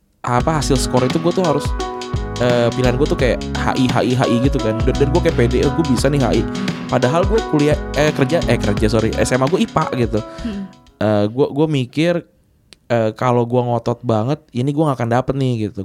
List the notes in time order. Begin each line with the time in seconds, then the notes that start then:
0.38 G#1 B2, kick, closed hi-hat
0.62 closed hi-hat
0.76 G#3, closed hi-hat
0.97 snare, closed hi-hat
1.10 snare, closed hi-hat
1.31 closed hi-hat
1.44 B4, closed hi-hat
1.65 kick, closed hi-hat
1.79 F#4, closed hi-hat
2.01 closed hi-hat
2.13 G#1 G#3, kick, closed hi-hat
2.36 closed hi-hat
2.50 B2, snare, closed hi-hat
2.72 closed hi-hat
2.84 G#1 G#3, closed hi-hat
3.06 closed hi-hat
3.19 C#2 C#3, kick, closed hi-hat
3.41 closed hi-hat
3.55 B3, closed hi-hat
3.76 closed hi-hat
3.89 snare, closed hi-hat
4.10 closed hi-hat
4.23 C#5, closed hi-hat
4.44 kick, closed hi-hat
4.58 E4, closed hi-hat
4.80 kick, closed hi-hat
4.93 B1 B3, closed hi-hat
5.15 closed hi-hat
5.29 B1 C#3, snare, closed hi-hat
5.51 closed hi-hat
5.63 D#2 B3, closed hi-hat
5.85 closed hi-hat
5.97 G#1 B2, kick, closed hi-hat
6.20 closed hi-hat
6.34 G#3, closed hi-hat
6.55 snare, closed hi-hat
6.68 snare, closed hi-hat
6.89 closed hi-hat
7.02 B4, closed hi-hat
7.23 kick, closed hi-hat
7.37 F#4, closed hi-hat
7.59 closed hi-hat
7.71 G#1 G#3, kick, closed hi-hat
7.94 closed hi-hat
8.07 B2, snare, closed hi-hat
8.30 closed hi-hat
8.42 G#1 G#3, closed hi-hat
8.63 closed hi-hat
8.77 C#2 C#3, kick, closed hi-hat
8.99 closed hi-hat
9.12 B3, closed hi-hat
9.34 closed hi-hat
9.47 snare, closed hi-hat
9.68 closed hi-hat
9.81 C#5, closed hi-hat
10.02 kick, closed hi-hat
10.16 E4, closed hi-hat
10.38 C#2, closed hi-hat
10.51 C#3 B3, closed hi-hat
10.73 closed hi-hat
10.87 C#3, closed hi-hat
11.08 snare, closed hi-hat
11.21 C#2 B3, snare, closed hi-hat
11.43 snare, closed hi-hat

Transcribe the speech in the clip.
apa hasil skor itu gue tuh harus eh, pilihan gue tuh kayak HI HI HI gitu kan. Dan, dan gue kayak pede gue bisa nih HI padahal gue kuliah eh kerja eh kerja sorry SMA gue IPA gitu. Gue gue mikir eh, kalau gue ngotot banget ini gue gak akan dapet nih gitu.